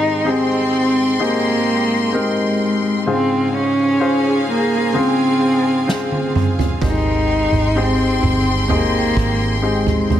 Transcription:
Already playing: G#2 D#3 G#3 C4 D#4 G4 G#4 G5 C6
0.25 C4 D#4 G4 G#4
1.19 A#3 C4 D#4 G4 G#4
2.13 C4 D#4 G4 A#4
2.17 G#3
3.06 G#2 C#3 F4 G#4 C5 F5 G#5
3.11 C4
3.57 C#4
4.00 C#4 F4 G#4 C5
4.51 A#3
4.93 C#3 C4 F4 G#4
4.99 C4
5.88 C#3 C4 F4 G#4, snare
6.12 high tom
6.35 mid tom
6.59 floor tom
6.81 G#1 G#2 D#3 G#3 C4 D#4 G4 G#4 G5 C6, kick, floor tom
6.87 D#4
7.52 G#1, floor tom
7.75 C4 D#4 G4 G#4
8.23 G1, floor tom
8.68 A#3 C4 D#4 G4 G#4, floor tom
9.17 G#1, kick
9.62 G#3 C4 D#4 G4 G#4
9.87 floor tom
10.10 floor tom

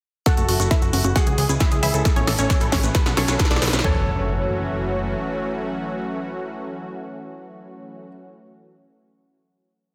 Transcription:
0.26 C#3 E3 F#3 A3 E4 F#4 A4 F#5, kick, snare, closed hi-hat, riser, maracas
0.37 F#1 A3 F#4, closed hi-hat, maracas
0.48 F#1 E3 F#4, open hi-hat
0.60 F#1 C#4 F#4, closed hi-hat, maracas
0.71 E3 E4 E5, kick, snare, closed hi-hat, maracas
0.82 F#1 E4 F#4, closed hi-hat, maracas
0.93 F#1 E3 F#4, open hi-hat, high conga
1.04 F#1 F#4, closed hi-hat, high conga, maracas
1.16 E3 G#3 E4 F#4 G#4 F#5, kick, snare, closed hi-hat, maracas
1.26 C#2 C#4 G#4, closed hi-hat, maracas
1.38 C#2 E3 G#4, open hi-hat
1.49 C#2 E4 G#4, closed hi-hat, high conga, maracas
1.60 E3 E4 E5, kick, snare, closed hi-hat, maracas
1.71 C#2 G#3 G#4, closed hi-hat, maracas
1.83 C#2 E3 E4 G#4 E5, open hi-hat
1.94 C#2 C4 A4, closed hi-hat, maracas
2.05 C#3 E3 A3 B3 E4 A4, kick, snare, closed hi-hat, maracas
2.16 A1 B3 C#4 C#5, closed hi-hat, maracas
2.27 A1 E3 A4, snare, open hi-hat
2.38 A1 C#4 C#5, closed hi-hat, maracas
2.50 E3 A4, kick, snare, closed hi-hat, maracas
2.61 A1 E4 A4, closed hi-hat, maracas
2.72 A1 E3 C#4 C#5, kick, snare, open hi-hat, high conga
2.83 A1 A3 B4, closed hi-hat, high conga, maracas
2.95 D3 F#3 F#4 B4, kick, snare, closed hi-hat, maracas
3.06 B1 B3 B4, snare, closed hi-hat, maracas
3.17 B1 F#3 C#4 A4 C#5, snare, open hi-hat
3.28 B1 D4 B4, snare, closed hi-hat, maracas
3.39 F#3 B4, kick, snare, closed hi-hat, maracas
3.45 snare
3.51 B1 D4 F#4 D5, snare, closed hi-hat, maracas
3.56 snare
3.62 B1 F#3 B4, snare, open hi-hat
3.68 snare
3.73 B1 A3 B4, snare, closed hi-hat, high conga, maracas
3.79 snare
3.84 F#1 E3 F#3 A3 C#4 F#4 A4 C#5, kick, floor tom, impact

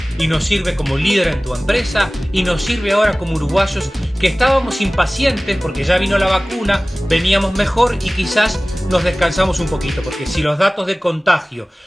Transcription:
Already playing: A1 F#4 B4 C#5 D#5 A5
0.11 closed hi-hat
0.20 C#5, open hi-hat
0.33 F#1, snare, closed hi-hat
0.42 kick
0.56 closed hi-hat
0.65 open hi-hat
0.79 E1, closed hi-hat
0.87 kick, clap
1.01 B3 E4 G#4 A4
1.10 B4, open hi-hat
1.24 E1, snare, closed hi-hat
1.32 E1 E4 B4, kick
1.46 open hi-hat
1.53 G1 B4, open hi-hat
1.69 D4 F#4 G4 C#5, closed hi-hat
1.78 kick, clap
1.91 closed hi-hat
2.00 B4, open hi-hat
2.14 E1, snare, closed hi-hat
2.23 kick
2.36 D4 F#4 G4 A4, closed hi-hat
2.45 open hi-hat
2.59 D1, closed hi-hat
2.68 kick, clap
2.90 A4, clap, open hi-hat
3.04 A1, snare, closed hi-hat
3.13 A1 A4 E5, kick
3.27 closed hi-hat
3.35 C2, open hi-hat
3.43 C6
3.49 C4 D4 G4 B4, closed hi-hat
3.58 kick, clap
3.72 closed hi-hat
3.81 A4, open hi-hat
3.94 A1, snare, closed hi-hat
4.03 kick
4.17 closed hi-hat
4.26 open hi-hat
4.40 G1, closed hi-hat
4.48 kick, clap
4.62 C4 D4 G4 B4
4.71 G4, open hi-hat
4.85 G1, snare, closed hi-hat
4.93 G#1 G#4 B4, kick
5.07 open hi-hat
5.16 B1, open hi-hat
5.26 C#4 D#5
5.30 B3 F#4 C#5, kick, closed hi-hat
5.38 kick, clap
5.52 closed hi-hat
5.61 B4, open hi-hat
5.75 G#1, snare, closed hi-hat
5.84 kick
5.97 B3 C#4 F#4 A#4, closed hi-hat
6.06 open hi-hat
6.20 F#1, closed hi-hat
6.29 kick, clap
6.51 F#4, clap, open hi-hat
6.65 F#1, snare, closed hi-hat
6.74 F#1 F#4 C#5, kick, tambourine
6.88 closed hi-hat, tambourine
6.93 A1 C#5 A5, open hi-hat
7.10 B3 E4 G#4 A4, closed hi-hat, tambourine
7.19 kick, clap, tambourine
7.33 closed hi-hat, tambourine
7.41 C#5, open hi-hat
7.55 F#1, snare, closed hi-hat, tambourine
7.64 kick, tambourine
7.78 closed hi-hat, tambourine
7.87 open hi-hat
8.00 E1, closed hi-hat, tambourine
8.09 kick, clap, tambourine
8.22 B3 E4 G#4 A4, tambourine
8.32 B4, open hi-hat
8.45 E1, snare, closed hi-hat, tambourine
8.54 E1 E4 B4, kick, tambourine
8.66 B4, open hi-hat, tambourine
8.77 G1, open hi-hat
8.90 D4 F#4 G4 C#5, closed hi-hat, tambourine
8.99 kick, clap
9.13 closed hi-hat, tambourine
9.22 B4, open hi-hat
9.36 E1, snare, closed hi-hat, tambourine
9.44 kick, tambourine
9.58 D4 F#4 G4 A4, closed hi-hat, tambourine
9.67 open hi-hat
9.81 D1, closed hi-hat, tambourine
9.90 kick, clap, tambourine
10.04 tambourine
10.12 A4, clap, open hi-hat
10.26 A1, snare, closed hi-hat, tambourine
10.35 A1 C5, kick, tambourine

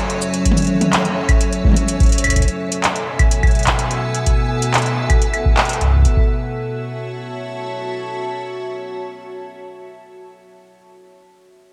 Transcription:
Already playing: F#3 C#4 A4 C#5 E5
0.10 closed hi-hat
0.22 cabasa
0.34 closed hi-hat
0.45 kick, closed hi-hat
0.51 high tom
0.57 closed hi-hat, cabasa
0.60 closed hi-hat
0.62 closed hi-hat
0.64 closed hi-hat
0.67 closed hi-hat
0.81 closed hi-hat, high tom
0.93 clap, closed hi-hat
1.05 closed hi-hat
1.29 kick, closed hi-hat, claves
1.41 closed hi-hat
1.53 closed hi-hat
1.65 kick, high tom
1.67 high tom
1.69 high tom
1.72 high tom
1.74 closed hi-hat, high tom
1.88 closed hi-hat, cabasa
2.00 kick, closed hi-hat
2.03 closed hi-hat
2.06 closed hi-hat
2.09 closed hi-hat
2.12 closed hi-hat
2.15 closed hi-hat
2.18 closed hi-hat
2.21 closed hi-hat
2.24 kick, closed hi-hat, claves
2.27 kick, closed hi-hat, claves
2.30 kick, claves
2.33 B2 B3 A4 E5 G#5, kick, closed hi-hat, claves
2.39 kick, closed hi-hat, claves
2.42 kick, claves
2.45 closed hi-hat, claves
2.72 closed hi-hat
2.84 clap, closed hi-hat
2.96 closed hi-hat
3.19 kick, closed hi-hat, claves
3.31 closed hi-hat
3.43 kick, closed hi-hat, claves
3.47 closed hi-hat
3.51 closed hi-hat
3.55 closed hi-hat
3.59 closed hi-hat
3.63 clap, closed hi-hat
3.67 kick, closed hi-hat
3.79 closed hi-hat
3.91 closed hi-hat
4.15 closed hi-hat
4.26 kick, closed hi-hat
4.62 closed hi-hat
4.74 clap, closed hi-hat
4.78 closed hi-hat
4.82 closed hi-hat
4.86 closed hi-hat
5.10 kick, closed hi-hat, claves
5.22 closed hi-hat
5.34 closed hi-hat, claves
5.46 kick
5.57 clap, closed hi-hat
5.65 closed hi-hat
5.69 closed hi-hat
5.73 closed hi-hat
5.81 kick, closed hi-hat
5.84 kick
5.87 kick
5.90 kick
5.93 kick
5.96 kick
5.99 kick
6.02 kick, closed hi-hat
6.05 kick
6.17 F#4 C#5 E5 A5, kick

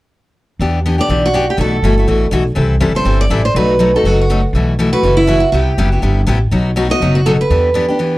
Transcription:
0.59 E2 E3 B3 D4 G4
0.86 E3 B3 D4 G4
0.98 B3 D4 G4 D5
1.08 B1 E3 B3 D4 G4
1.26 F#4
1.34 E3 B3 D4 G4
1.50 G4
1.57 B1 B2 E3 A3 E4 F#4 A4
1.82 G1 B2 E3 A3 E4 F#4
1.98 A3 E4 F#4
2.08 A1 B2 E3 A3 E4 F#4
2.31 B1 B2 E3 A3 E4 F#4
2.55 C2 C3 E3 G3 C4 E4 A4
2.80 F#1 C3 E3 G3 C4 E4 A4
2.95 G3 C4 E4 A4 C5
3.05 G1 C3 E3 G3 C4 E4 A4
3.21 D5
3.30 A1 C3 E3 G3 C4 E4 A4
3.45 C5
3.55 B1 B2 F#3 A3 D#4 F#4 B4
3.79 B2 F#3 A3 D#4 F#4
3.95 A3 D#4 F#4 A4
4.04 F#1 B2 F#3 A3 D#4 F#4
4.21 F#4
4.30 B2 F#3 A3 D#4 F#4
4.53 B1 B2 E3 A3 E4 F#4
4.79 B2 E3 A3 E4 F#4
4.92 A3 E4 F#4 B4
5.03 F#1 B2 E3 A3 E4 F#4
5.17 E4
5.27 B2 E3 A3 E4 F#4
5.40 F#4
5.52 C2 C3 G3 B3 E4 G4
5.78 F#1 C3 G3 B3 E4 G4
5.86 F#4
5.92 B3 E4 G4
6.02 G1 C3 G3 B3 E4 G4
6.27 A1 C3 G3 B3 E4 G4
6.51 B1 B2 F#3 B3 D#4 F#4
6.76 B2 F#3 B3 D#4 F#4
6.89 B3 D#4 F#4 D#5
7.00 F#1 B2 F#3 B3 D#4 F#4
7.15 F#4
7.26 B2 F#3 B3 D#4 F#4 A4
7.41 B4
7.50 E2 E3 B3 D4 G4
7.74 E3 B3 D4 G4
7.88 B3 D4 G4
7.99 E3 B3 D4 G4

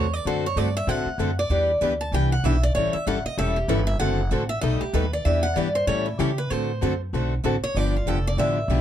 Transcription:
Already playing: E2 C#5
0.14 D5
0.25 F#2 D3 A3 C4 F#4 A4 C5
0.46 C#5
0.56 G2 D3 A3 C4 F#4 A4 D5
0.77 E5
0.87 A2 D3 A3 C4 F#4 A4 F#5
1.06 muted upright bass stroke
1.18 F#2 D3 A3 C4 F#4 A4
1.39 D5
1.50 E2 E3 G3 B3 D4 E4 G4 B4
1.81 D2 E3 G3 B3 D4 E4 G4 B4
2.01 A5
2.12 C2 E3 G3 B3 D4 E4 G4 B4 G5
2.32 F#5
2.44 B1 E3 G3 B3 D4 E4 G4 B4 E5
2.63 D5
2.75 A1 E3 G3 C#4 E4 A4 C#5
2.93 E5, muted upright bass stroke
3.07 G1 E3 G3 C#4 E4 A4 F#5
3.24 D#5, muted upright bass stroke
3.37 E1 E3 G3 C#4 E4 A4 E5
3.56 G4
3.68 G1 E3 G3 C#4 E4 A4 B4
3.87 E5
3.99 F#1 D3 A3 C4 F#4 A4 F#5
4.31 A1 D3 A3 C4 F#4 A4
4.49 E5
4.61 B1 B2 G3 A3 D#4 A4 B4 D#5
4.81 G4, muted upright bass stroke
4.93 D#2 B2 G3 A3 D#4 A4 B4
5.13 D5
5.25 E2 E3 G3 B3 D4 E4 G4 B4 E5
5.43 F#5
5.56 G2 E3 G3 B3 D4 E4 G4 B4 D5
5.75 C5
5.87 A2 E3 G3 C#4 E4 A4 C#5
6.06 E4
6.19 C#3 E3 G3 C#4 E4 G4 A4
6.38 B4
6.50 A2 D3 A3 C4 F#4 A4 C5
6.82 F#2 D3 A3 C4 F#4 A4
7.13 B1 D3 A3 C4 F#4 A4
7.44 A1 D3 A3 C4 F#4 A4
7.63 C#5, muted upright bass stroke
7.75 G1 D3 F3 B3 D4 G4 D5
7.96 F4
8.06 F1 D3 F3 B3 D4 G4 A4
8.27 D5
8.37 A1 D3 F3 B3 D4 G4 E5
8.68 B1 D3 F3 B3 D4 G4

